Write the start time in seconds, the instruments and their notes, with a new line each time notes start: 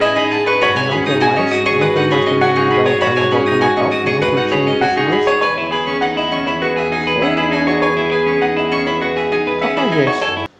Already playing: double bass A2, clarinet C#4
0.01 clean electric guitar E4, grand piano D#5, violin G#5
0.16 clean electric guitar D#4, grand piano G#4, violin B5
0.31 clean electric guitar G#4, violin A5
0.46 clean electric guitar B4, grand piano B4, violin C#6
0.61 double bass G#2, clarinet F#4, clean electric guitar F#4, grand piano C#5, violin B5
0.76 clean electric guitar C#5, violin G#5
0.91 clean electric guitar C#4, grand piano G#4, violin B5
1.06 clean electric guitar D#4, violin D#6
1.21 clean electric guitar F#4, violin G#5, grand piano G#5
1.36 clean electric guitar C#4, grand piano D#5, violin C#6
1.51 clean electric guitar F#4, violin D#6
1.66 clean electric guitar G#4, grand piano C#5, violin C#6
1.81 grand piano B4, clean electric guitar B4, violin D#6
1.96 clean electric guitar D#4, violin F#5
2.10 grand piano G#4, clean electric guitar C#5, violin B5
2.26 clean electric guitar C#4, violin D#5
2.41 clean electric guitar F#4, grand piano F#5, violin G#5
2.56 clean electric guitar D#4, grand piano G#4, violin C#6
2.70 clean electric guitar G#4, violin B5
2.85 grand piano C#5, clean electric guitar C#5, violin D#6
3.01 clean electric guitar F#4, grand piano C#5, violin B5
3.16 clean electric guitar C#5, violin G#5
3.31 clean electric guitar C#4, grand piano G#4, violin B5
3.46 clean electric guitar D#4, violin D#6
3.61 clean electric guitar F#4, violin G#5, grand piano G#5
3.76 clean electric guitar C#4, grand piano D#5, violin C#6
3.91 clean electric guitar F#4, violin D#6
4.06 clean electric guitar G#4, grand piano C#5, violin C#6
4.21 grand piano B4, clean electric guitar B4, violin D#6
4.37 clean electric guitar D#4, violin F#5
4.51 grand piano G#4, clean electric guitar C#5, violin B5
4.67 clean electric guitar C#4, violin D#5
4.81 clean electric guitar F#4, grand piano F#5, violin G#5
4.96 clean electric guitar D#4, grand piano G#4, violin C#6
5.12 clean electric guitar G#4, violin B5
5.27 grand piano C#5, clean electric guitar C#5, violin D#6
5.41 double bass E2, clarinet G#4, clean electric guitar B4, grand piano C#5, violin G#5
5.58 clean electric guitar E4
5.71 grand piano G#4, clean electric guitar B4, violin G#5
5.86 clean electric guitar C#4, violin C#6
6.01 clean electric guitar D#4, grand piano F#5, violin F#5
6.17 clean electric guitar E4, grand piano D#5
6.32 clean electric guitar C#4, violin C#6
6.46 clean electric guitar E4, grand piano C#5, violin B5
6.62 clean electric guitar F#4, grand piano B4, violin C#6
6.76 clean electric guitar G#4, violin E5
6.92 clean electric guitar D#4, grand piano G#4, violin G#5
7.07 clean electric guitar B4
7.22 clean electric guitar C#4, grand piano E5, violin F#5
7.37 clean electric guitar E4, grand piano G#4, violin B5
7.51 clean electric guitar D#4, violin G#5
7.67 clean electric guitar F#4, grand piano C#5, violin C#6
7.82 clean electric guitar B4, grand piano C#5, violin G#5
7.97 clean electric guitar E4
8.11 grand piano G#4, clean electric guitar B4, violin G#5
8.26 clean electric guitar C#4, violin C#6
8.41 clean electric guitar D#4, violin F#5, grand piano F#5
8.57 clean electric guitar E4, grand piano D#5
8.72 clean electric guitar C#4, violin C#6
8.86 clean electric guitar E4, grand piano C#5, violin B5
9.01 clean electric guitar F#4, grand piano B4, violin C#6
9.16 clean electric guitar G#4, violin E5
9.32 clean electric guitar D#4, grand piano G#4, violin G#5
9.47 clean electric guitar B4
9.61 clean electric guitar C#4, grand piano E5, violin F#5
9.76 clean electric guitar E4, grand piano G#4, violin B5
9.92 clean electric guitar D#4, violin G#5
10.07 clean electric guitar F#4, grand piano C#5, violin C#6
10.21 double bass F#2, clarinet A4, clean electric guitar A4, grand piano C#5, violin G#5
10.37 clean electric guitar E4